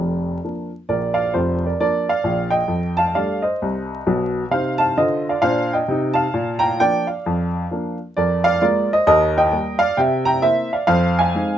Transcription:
upright piano
Already playing: F1 F2 F4 A#4
0.44 F3 A#3 D4
0.89 A#1 A#2 A#4 D5
1.14 D5 F5
1.34 F1 F2 F4 C5
1.66 A#4 D5
1.80 F3 A#3 D4 A#4 D5
2.09 D5 F5
2.24 A#1 A#2
2.50 D#5 G5
2.68 F2
2.97 F5 A5
3.15 G3 A3 D4 D5 F5
3.42 C5 D#5
3.62 C2
4.07 B1 B2
4.51 C3 D#4 C5 F5
4.78 F5 A5
4.97 D3 F4 C5 D#5
5.29 D5 F5
5.42 A#2 D4 C5 F5
5.73 D#5 G5
5.88 C3 D#4
6.14 F5 A5
6.34 A#2
6.59 G5 A#5
6.80 F3 A#3 D4 D5 G5
7.07 D5 F5
7.26 F2
7.71 F3 A#3 D4
8.17 F2 A#4 D5
8.44 D5 F5
8.61 G#3 A#3 F4 A#4 D5
8.93 C5 D#5
9.07 D#2 A#4 D#5
9.38 D#5 G5
9.52 G3 A#3 G4
9.79 D5 F5
9.97 C3 E5 G5
10.25 G5 A#5
10.42 A#3 C4 E4 C5 E5
10.73 D5 F5
10.87 F2 C5 F5
11.19 F5 G#5
11.35 G#3 C4 D#4

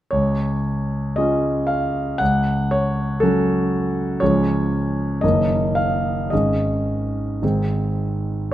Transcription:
grand piano
0.11 C#2 C#5
1.16 G#3 C#4 F4 D#5
1.67 F5
2.18 C#2 F#5
2.71 C#5
3.20 F#3 C#4 F#4 A4
4.20 C#2 F3 C#4 G#4 C#5
5.21 F#1 D#3 A#3 A#4 D#5
5.75 F5
6.30 G#1 D#3 C#4 G#4 D#5
7.42 G#1 D#3 C4 G#4

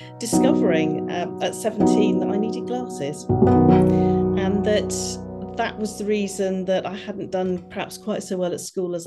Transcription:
felt piano
Already playing: B2 F#3 D#4
0.33 F#3 B3 D#4
1.80 F#3 B3 D#4
3.29 B1
3.42 F#2
3.47 B3
3.55 D#3
3.68 F#3

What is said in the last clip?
discovering uh, at 17 that i needed glasses. And that that was the reason that I hadn't done perhaps quite so well at school as